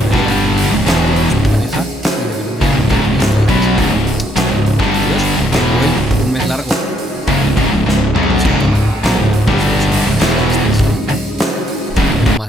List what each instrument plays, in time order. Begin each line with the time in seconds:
Already playing: fingered electric bass C#1, string machine C#4 G#4 D#5
0.13 fingered electric bass G1, distorted electric guitar G2 D3 G3, string machine G3 D4 A4, kick, snare
0.28 open hi-hat
0.58 open hi-hat
0.71 fingered electric bass C#1, distorted electric guitar C#2 G#2, string machine C#4 G#4 D#5
0.85 fingered electric bass E1, distorted electric guitar E2 B2 E3, snare, open hi-hat
1.16 open hi-hat
1.29 fingered electric bass C#1, distorted electric guitar C#2 G#2
1.45 kick, open hi-hat
1.74 muted distorted electric guitar stroke, muted fingered electric bass stroke, open hi-hat
2.03 snare, open hi-hat
2.32 open hi-hat
2.61 fingered electric bass F#1, distorted electric guitar F#2 C#3, kick, open hi-hat
2.75 fingered electric bass C#1, distorted electric guitar C#2 G#2
2.90 fingered electric bass C#1, distorted electric guitar C#2 G#2, kick, open hi-hat
3.04 fingered electric bass C#1, distorted electric guitar C#2 G#2, string machine F#4
3.19 fingered electric bass C#1, distorted electric guitar C#2 G#2, snare, open hi-hat
3.48 fingered electric bass B1, distorted electric guitar B2 F#3 B3, kick, open hi-hat
3.77 fingered electric bass C#1, distorted electric guitar C#2 G#2, kick, open hi-hat
3.91 fingered electric bass C#1, distorted electric guitar C#2 G#2
4.07 open hi-hat
4.36 fingered electric bass B1, distorted electric guitar B2 F#3, snare, open hi-hat
4.50 fingered electric bass C#1, distorted electric guitar C#2 G#2
4.66 open hi-hat
4.79 fingered electric bass G1, distorted electric guitar G2 D3 G3, string machine G3 D4 A4, kick, snare
4.94 open hi-hat
5.23 open hi-hat
5.37 fingered electric bass C#1, distorted electric guitar C#2 G#2, string machine C#4 G#4 D#5
5.53 fingered electric bass E1, distorted electric guitar E2 B2 E3, snare, open hi-hat
5.82 open hi-hat
5.96 fingered electric bass C#1, distorted electric guitar C#2 G#2
6.11 kick, open hi-hat
6.40 muted distorted electric guitar stroke, muted fingered electric bass stroke, open hi-hat
6.69 snare, open hi-hat
6.98 open hi-hat
7.27 fingered electric bass F#1, distorted electric guitar F#2 C#3, kick, open hi-hat
7.41 fingered electric bass C#1, distorted electric guitar C#2 G#2
7.56 fingered electric bass C#1, distorted electric guitar C#2 G#2, kick, open hi-hat
7.72 fingered electric bass C#1, distorted electric guitar C#2 G#2
7.86 fingered electric bass C#1, distorted electric guitar C#2 G#2, snare
8.15 fingered electric bass B1, distorted electric guitar B2 F#3 B3, mid tom
8.30 floor tom
8.45 fingered electric bass C#1, distorted electric guitar C#2 G#2, kick, crash
8.58 fingered electric bass C#1, distorted electric guitar C#2 G#2
8.75 open hi-hat
9.03 fingered electric bass B1, distorted electric guitar B2 F#3, snare, open hi-hat
9.18 fingered electric bass C#1, distorted electric guitar C#2 G#2
9.33 open hi-hat
9.47 fingered electric bass G1, distorted electric guitar G2 D3 G3, string machine G3 D4 A4, kick
9.63 open hi-hat
9.92 open hi-hat
10.06 fingered electric bass C#1, distorted electric guitar C#2 G#2, string machine C#4 G#4 D#5
10.20 fingered electric bass E1, distorted electric guitar E2 B2 E3, snare, open hi-hat
10.37 snare
10.50 open hi-hat
10.64 fingered electric bass C#1, distorted electric guitar C#2 G#2
10.79 kick, open hi-hat
11.09 muted distorted electric guitar stroke, muted fingered electric bass stroke, open hi-hat
11.39 snare, open hi-hat
11.68 open hi-hat
11.96 fingered electric bass F#1, distorted electric guitar F#2 C#3, kick, open hi-hat
12.11 fingered electric bass C#1, distorted electric guitar C#2 G#2
12.26 fingered electric bass C#1, distorted electric guitar C#2 G#2, kick, open hi-hat